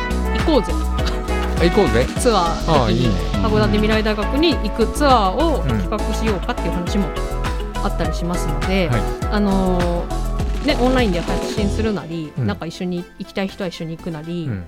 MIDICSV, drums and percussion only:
0, 0, Header, 1, 2, 480
1, 0, Start_track
1, 0, Key_signature, 4, "major"
1, 0, Tempo, 588235
1, 1765, Time_signature, 4, 2, 24, 8
1, 10949, End_track
2, 0, Start_track
2, 0, Title_t, "Drums"
2, 88, Note_on_c, 9, 46, 83
2, 88, Note_on_c, 9, 82, 60
2, 169, Note_off_c, 9, 46, 0
2, 169, Note_off_c, 9, 82, 0
2, 206, Note_on_c, 9, 82, 70
2, 287, Note_off_c, 9, 82, 0
2, 321, Note_on_c, 9, 38, 101
2, 325, Note_on_c, 9, 39, 124
2, 325, Note_on_c, 9, 54, 85
2, 326, Note_on_c, 9, 36, 127
2, 326, Note_on_c, 9, 42, 78
2, 326, Note_on_c, 9, 82, 77
2, 403, Note_off_c, 9, 38, 0
2, 406, Note_off_c, 9, 39, 0
2, 406, Note_off_c, 9, 54, 0
2, 408, Note_off_c, 9, 36, 0
2, 408, Note_off_c, 9, 42, 0
2, 408, Note_off_c, 9, 82, 0
2, 446, Note_on_c, 9, 82, 64
2, 527, Note_off_c, 9, 82, 0
2, 566, Note_on_c, 9, 46, 72
2, 566, Note_on_c, 9, 82, 52
2, 648, Note_off_c, 9, 46, 0
2, 648, Note_off_c, 9, 82, 0
2, 687, Note_on_c, 9, 82, 74
2, 768, Note_off_c, 9, 82, 0
2, 805, Note_on_c, 9, 36, 114
2, 808, Note_on_c, 9, 42, 84
2, 808, Note_on_c, 9, 82, 81
2, 887, Note_off_c, 9, 36, 0
2, 890, Note_off_c, 9, 42, 0
2, 890, Note_off_c, 9, 82, 0
2, 928, Note_on_c, 9, 82, 52
2, 1009, Note_off_c, 9, 82, 0
2, 1044, Note_on_c, 9, 46, 85
2, 1044, Note_on_c, 9, 82, 59
2, 1126, Note_off_c, 9, 46, 0
2, 1126, Note_off_c, 9, 82, 0
2, 1164, Note_on_c, 9, 39, 67
2, 1166, Note_on_c, 9, 82, 72
2, 1246, Note_off_c, 9, 39, 0
2, 1248, Note_off_c, 9, 82, 0
2, 1284, Note_on_c, 9, 36, 116
2, 1284, Note_on_c, 9, 42, 79
2, 1284, Note_on_c, 9, 54, 91
2, 1284, Note_on_c, 9, 82, 80
2, 1285, Note_on_c, 9, 38, 67
2, 1345, Note_off_c, 9, 38, 0
2, 1345, Note_on_c, 9, 38, 66
2, 1365, Note_off_c, 9, 42, 0
2, 1365, Note_off_c, 9, 82, 0
2, 1366, Note_off_c, 9, 36, 0
2, 1366, Note_off_c, 9, 54, 0
2, 1405, Note_off_c, 9, 38, 0
2, 1405, Note_on_c, 9, 38, 77
2, 1406, Note_on_c, 9, 82, 61
2, 1464, Note_off_c, 9, 38, 0
2, 1464, Note_on_c, 9, 38, 70
2, 1487, Note_off_c, 9, 82, 0
2, 1524, Note_off_c, 9, 38, 0
2, 1524, Note_on_c, 9, 38, 103
2, 1524, Note_on_c, 9, 46, 80
2, 1524, Note_on_c, 9, 82, 53
2, 1585, Note_off_c, 9, 38, 0
2, 1585, Note_on_c, 9, 38, 91
2, 1605, Note_off_c, 9, 46, 0
2, 1605, Note_off_c, 9, 82, 0
2, 1645, Note_off_c, 9, 38, 0
2, 1645, Note_on_c, 9, 38, 110
2, 1646, Note_on_c, 9, 82, 84
2, 1704, Note_off_c, 9, 38, 0
2, 1704, Note_on_c, 9, 38, 101
2, 1728, Note_off_c, 9, 82, 0
2, 1765, Note_on_c, 9, 36, 103
2, 1765, Note_on_c, 9, 42, 81
2, 1765, Note_on_c, 9, 82, 82
2, 1786, Note_off_c, 9, 38, 0
2, 1846, Note_off_c, 9, 36, 0
2, 1847, Note_off_c, 9, 42, 0
2, 1847, Note_off_c, 9, 82, 0
2, 1886, Note_on_c, 9, 82, 57
2, 1968, Note_off_c, 9, 82, 0
2, 2006, Note_on_c, 9, 42, 59
2, 2006, Note_on_c, 9, 82, 57
2, 2088, Note_off_c, 9, 42, 0
2, 2088, Note_off_c, 9, 82, 0
2, 2124, Note_on_c, 9, 82, 68
2, 2206, Note_off_c, 9, 82, 0
2, 2239, Note_on_c, 9, 38, 94
2, 2243, Note_on_c, 9, 39, 120
2, 2244, Note_on_c, 9, 42, 74
2, 2244, Note_on_c, 9, 82, 72
2, 2245, Note_on_c, 9, 36, 120
2, 2321, Note_off_c, 9, 38, 0
2, 2324, Note_off_c, 9, 39, 0
2, 2326, Note_off_c, 9, 42, 0
2, 2326, Note_off_c, 9, 82, 0
2, 2327, Note_off_c, 9, 36, 0
2, 2363, Note_on_c, 9, 82, 59
2, 2445, Note_off_c, 9, 82, 0
2, 2485, Note_on_c, 9, 42, 45
2, 2485, Note_on_c, 9, 82, 47
2, 2566, Note_off_c, 9, 42, 0
2, 2566, Note_off_c, 9, 82, 0
2, 2604, Note_on_c, 9, 82, 66
2, 2686, Note_off_c, 9, 82, 0
2, 2724, Note_on_c, 9, 36, 108
2, 2727, Note_on_c, 9, 42, 75
2, 2727, Note_on_c, 9, 82, 73
2, 2806, Note_off_c, 9, 36, 0
2, 2808, Note_off_c, 9, 42, 0
2, 2808, Note_off_c, 9, 82, 0
2, 2846, Note_on_c, 9, 82, 47
2, 2927, Note_off_c, 9, 82, 0
2, 2964, Note_on_c, 9, 42, 55
2, 2964, Note_on_c, 9, 82, 54
2, 3046, Note_off_c, 9, 42, 0
2, 3046, Note_off_c, 9, 82, 0
2, 3087, Note_on_c, 9, 82, 67
2, 3169, Note_off_c, 9, 82, 0
2, 3199, Note_on_c, 9, 38, 91
2, 3203, Note_on_c, 9, 39, 110
2, 3204, Note_on_c, 9, 42, 77
2, 3204, Note_on_c, 9, 82, 75
2, 3205, Note_on_c, 9, 36, 109
2, 3281, Note_off_c, 9, 38, 0
2, 3284, Note_off_c, 9, 39, 0
2, 3286, Note_off_c, 9, 36, 0
2, 3286, Note_off_c, 9, 42, 0
2, 3286, Note_off_c, 9, 82, 0
2, 3327, Note_on_c, 9, 82, 56
2, 3408, Note_off_c, 9, 82, 0
2, 3447, Note_on_c, 9, 42, 51
2, 3447, Note_on_c, 9, 82, 52
2, 3528, Note_off_c, 9, 42, 0
2, 3528, Note_off_c, 9, 82, 0
2, 3566, Note_on_c, 9, 82, 77
2, 3648, Note_off_c, 9, 82, 0
2, 3685, Note_on_c, 9, 36, 105
2, 3685, Note_on_c, 9, 42, 78
2, 3685, Note_on_c, 9, 82, 84
2, 3766, Note_off_c, 9, 36, 0
2, 3767, Note_off_c, 9, 42, 0
2, 3767, Note_off_c, 9, 82, 0
2, 3807, Note_on_c, 9, 82, 57
2, 3888, Note_off_c, 9, 82, 0
2, 3926, Note_on_c, 9, 46, 78
2, 3926, Note_on_c, 9, 82, 57
2, 4008, Note_off_c, 9, 46, 0
2, 4008, Note_off_c, 9, 82, 0
2, 4045, Note_on_c, 9, 82, 66
2, 4127, Note_off_c, 9, 82, 0
2, 4160, Note_on_c, 9, 38, 101
2, 4164, Note_on_c, 9, 39, 120
2, 4166, Note_on_c, 9, 36, 121
2, 4166, Note_on_c, 9, 42, 74
2, 4166, Note_on_c, 9, 82, 75
2, 4242, Note_off_c, 9, 38, 0
2, 4245, Note_off_c, 9, 39, 0
2, 4247, Note_off_c, 9, 36, 0
2, 4247, Note_off_c, 9, 42, 0
2, 4247, Note_off_c, 9, 82, 0
2, 4283, Note_on_c, 9, 82, 59
2, 4365, Note_off_c, 9, 82, 0
2, 4405, Note_on_c, 9, 46, 66
2, 4405, Note_on_c, 9, 82, 46
2, 4487, Note_off_c, 9, 46, 0
2, 4487, Note_off_c, 9, 82, 0
2, 4525, Note_on_c, 9, 82, 68
2, 4606, Note_off_c, 9, 82, 0
2, 4645, Note_on_c, 9, 36, 112
2, 4648, Note_on_c, 9, 42, 77
2, 4648, Note_on_c, 9, 82, 77
2, 4726, Note_off_c, 9, 36, 0
2, 4729, Note_off_c, 9, 42, 0
2, 4729, Note_off_c, 9, 82, 0
2, 4768, Note_on_c, 9, 82, 51
2, 4849, Note_off_c, 9, 82, 0
2, 4885, Note_on_c, 9, 46, 82
2, 4885, Note_on_c, 9, 82, 57
2, 4966, Note_off_c, 9, 46, 0
2, 4966, Note_off_c, 9, 82, 0
2, 5007, Note_on_c, 9, 82, 67
2, 5088, Note_off_c, 9, 82, 0
2, 5120, Note_on_c, 9, 38, 87
2, 5124, Note_on_c, 9, 39, 113
2, 5125, Note_on_c, 9, 36, 112
2, 5125, Note_on_c, 9, 42, 78
2, 5125, Note_on_c, 9, 82, 78
2, 5202, Note_off_c, 9, 38, 0
2, 5206, Note_off_c, 9, 39, 0
2, 5207, Note_off_c, 9, 36, 0
2, 5207, Note_off_c, 9, 42, 0
2, 5207, Note_off_c, 9, 82, 0
2, 5247, Note_on_c, 9, 82, 57
2, 5328, Note_off_c, 9, 82, 0
2, 5366, Note_on_c, 9, 46, 73
2, 5366, Note_on_c, 9, 82, 50
2, 5448, Note_off_c, 9, 46, 0
2, 5448, Note_off_c, 9, 82, 0
2, 5487, Note_on_c, 9, 82, 77
2, 5568, Note_off_c, 9, 82, 0
2, 5605, Note_on_c, 9, 36, 109
2, 5606, Note_on_c, 9, 42, 83
2, 5606, Note_on_c, 9, 82, 80
2, 5687, Note_off_c, 9, 36, 0
2, 5687, Note_off_c, 9, 42, 0
2, 5687, Note_off_c, 9, 82, 0
2, 5726, Note_on_c, 9, 82, 58
2, 5808, Note_off_c, 9, 82, 0
2, 5847, Note_on_c, 9, 46, 80
2, 5847, Note_on_c, 9, 82, 57
2, 5928, Note_off_c, 9, 46, 0
2, 5928, Note_off_c, 9, 82, 0
2, 5965, Note_on_c, 9, 82, 72
2, 6046, Note_off_c, 9, 82, 0
2, 6079, Note_on_c, 9, 38, 97
2, 6083, Note_on_c, 9, 39, 115
2, 6084, Note_on_c, 9, 42, 75
2, 6084, Note_on_c, 9, 82, 75
2, 6085, Note_on_c, 9, 36, 120
2, 6086, Note_on_c, 9, 54, 85
2, 6161, Note_off_c, 9, 38, 0
2, 6164, Note_off_c, 9, 39, 0
2, 6166, Note_off_c, 9, 42, 0
2, 6166, Note_off_c, 9, 82, 0
2, 6167, Note_off_c, 9, 36, 0
2, 6167, Note_off_c, 9, 54, 0
2, 6202, Note_on_c, 9, 82, 60
2, 6284, Note_off_c, 9, 82, 0
2, 6324, Note_on_c, 9, 46, 69
2, 6324, Note_on_c, 9, 82, 47
2, 6406, Note_off_c, 9, 46, 0
2, 6406, Note_off_c, 9, 82, 0
2, 6444, Note_on_c, 9, 82, 70
2, 6525, Note_off_c, 9, 82, 0
2, 6564, Note_on_c, 9, 36, 113
2, 6567, Note_on_c, 9, 42, 79
2, 6567, Note_on_c, 9, 82, 76
2, 6646, Note_off_c, 9, 36, 0
2, 6648, Note_off_c, 9, 42, 0
2, 6648, Note_off_c, 9, 82, 0
2, 6686, Note_on_c, 9, 82, 52
2, 6767, Note_off_c, 9, 82, 0
2, 6803, Note_on_c, 9, 46, 83
2, 6803, Note_on_c, 9, 82, 58
2, 6885, Note_off_c, 9, 46, 0
2, 6885, Note_off_c, 9, 82, 0
2, 6925, Note_on_c, 9, 82, 68
2, 7007, Note_off_c, 9, 82, 0
2, 7038, Note_on_c, 9, 38, 91
2, 7041, Note_on_c, 9, 39, 116
2, 7043, Note_on_c, 9, 42, 81
2, 7043, Note_on_c, 9, 82, 77
2, 7044, Note_on_c, 9, 36, 113
2, 7045, Note_on_c, 9, 54, 86
2, 7119, Note_off_c, 9, 38, 0
2, 7123, Note_off_c, 9, 39, 0
2, 7124, Note_off_c, 9, 42, 0
2, 7124, Note_off_c, 9, 82, 0
2, 7125, Note_off_c, 9, 36, 0
2, 7126, Note_off_c, 9, 54, 0
2, 7164, Note_on_c, 9, 82, 57
2, 7245, Note_off_c, 9, 82, 0
2, 7283, Note_on_c, 9, 46, 75
2, 7283, Note_on_c, 9, 82, 52
2, 7365, Note_off_c, 9, 46, 0
2, 7365, Note_off_c, 9, 82, 0
2, 7404, Note_on_c, 9, 82, 78
2, 7486, Note_off_c, 9, 82, 0
2, 7523, Note_on_c, 9, 42, 85
2, 7523, Note_on_c, 9, 82, 82
2, 7524, Note_on_c, 9, 36, 112
2, 7605, Note_off_c, 9, 36, 0
2, 7605, Note_off_c, 9, 42, 0
2, 7605, Note_off_c, 9, 82, 0
2, 7644, Note_on_c, 9, 82, 60
2, 7726, Note_off_c, 9, 82, 0
2, 7763, Note_on_c, 9, 46, 81
2, 7763, Note_on_c, 9, 82, 58
2, 7845, Note_off_c, 9, 46, 0
2, 7845, Note_off_c, 9, 82, 0
2, 7883, Note_on_c, 9, 82, 72
2, 7964, Note_off_c, 9, 82, 0
2, 8000, Note_on_c, 9, 38, 96
2, 8004, Note_on_c, 9, 39, 127
2, 8004, Note_on_c, 9, 54, 88
2, 8005, Note_on_c, 9, 36, 125
2, 8006, Note_on_c, 9, 42, 73
2, 8006, Note_on_c, 9, 82, 75
2, 8082, Note_off_c, 9, 38, 0
2, 8086, Note_off_c, 9, 39, 0
2, 8086, Note_off_c, 9, 54, 0
2, 8087, Note_off_c, 9, 36, 0
2, 8087, Note_off_c, 9, 42, 0
2, 8087, Note_off_c, 9, 82, 0
2, 8123, Note_on_c, 9, 82, 58
2, 8205, Note_off_c, 9, 82, 0
2, 8246, Note_on_c, 9, 46, 69
2, 8246, Note_on_c, 9, 82, 49
2, 8327, Note_off_c, 9, 46, 0
2, 8327, Note_off_c, 9, 82, 0
2, 8365, Note_on_c, 9, 82, 68
2, 8447, Note_off_c, 9, 82, 0
2, 8484, Note_on_c, 9, 36, 116
2, 8484, Note_on_c, 9, 38, 60
2, 8487, Note_on_c, 9, 42, 79
2, 8487, Note_on_c, 9, 82, 81
2, 8545, Note_off_c, 9, 38, 0
2, 8545, Note_on_c, 9, 38, 53
2, 8565, Note_off_c, 9, 36, 0
2, 8568, Note_off_c, 9, 42, 0
2, 8568, Note_off_c, 9, 82, 0
2, 8606, Note_off_c, 9, 38, 0
2, 8606, Note_on_c, 9, 38, 67
2, 8607, Note_on_c, 9, 82, 53
2, 8665, Note_off_c, 9, 38, 0
2, 8665, Note_on_c, 9, 38, 58
2, 8689, Note_off_c, 9, 82, 0
2, 8724, Note_on_c, 9, 46, 82
2, 8724, Note_on_c, 9, 82, 60
2, 8725, Note_off_c, 9, 38, 0
2, 8725, Note_on_c, 9, 38, 74
2, 8785, Note_off_c, 9, 38, 0
2, 8785, Note_on_c, 9, 38, 70
2, 8805, Note_off_c, 9, 46, 0
2, 8805, Note_off_c, 9, 82, 0
2, 8846, Note_off_c, 9, 38, 0
2, 8846, Note_on_c, 9, 38, 80
2, 8847, Note_on_c, 9, 82, 66
2, 8905, Note_off_c, 9, 38, 0
2, 8905, Note_on_c, 9, 38, 68
2, 8928, Note_off_c, 9, 82, 0
2, 8963, Note_on_c, 9, 54, 88
2, 8964, Note_on_c, 9, 36, 116
2, 8964, Note_on_c, 9, 42, 77
2, 8964, Note_on_c, 9, 82, 79
2, 8965, Note_off_c, 9, 38, 0
2, 8965, Note_on_c, 9, 38, 90
2, 9026, Note_off_c, 9, 38, 0
2, 9026, Note_on_c, 9, 38, 81
2, 9044, Note_off_c, 9, 54, 0
2, 9046, Note_off_c, 9, 36, 0
2, 9046, Note_off_c, 9, 42, 0
2, 9046, Note_off_c, 9, 82, 0
2, 9085, Note_off_c, 9, 38, 0
2, 9085, Note_on_c, 9, 38, 88
2, 9085, Note_on_c, 9, 82, 58
2, 9145, Note_off_c, 9, 38, 0
2, 9145, Note_on_c, 9, 38, 81
2, 9167, Note_off_c, 9, 82, 0
2, 9203, Note_on_c, 9, 46, 73
2, 9203, Note_on_c, 9, 82, 54
2, 9204, Note_off_c, 9, 38, 0
2, 9204, Note_on_c, 9, 38, 103
2, 9263, Note_off_c, 9, 38, 0
2, 9263, Note_on_c, 9, 38, 93
2, 9285, Note_off_c, 9, 46, 0
2, 9285, Note_off_c, 9, 82, 0
2, 9323, Note_off_c, 9, 38, 0
2, 9323, Note_on_c, 9, 38, 102
2, 9324, Note_on_c, 9, 82, 80
2, 9383, Note_off_c, 9, 38, 0
2, 9383, Note_on_c, 9, 38, 87
2, 9405, Note_off_c, 9, 82, 0
2, 9444, Note_on_c, 9, 36, 99
2, 9444, Note_on_c, 9, 43, 99
2, 9444, Note_on_c, 9, 49, 93
2, 9444, Note_on_c, 9, 54, 88
2, 9465, Note_off_c, 9, 38, 0
2, 9525, Note_off_c, 9, 43, 0
2, 9525, Note_off_c, 9, 49, 0
2, 9525, Note_off_c, 9, 54, 0
2, 9526, Note_off_c, 9, 36, 0
2, 10949, End_track
0, 0, End_of_file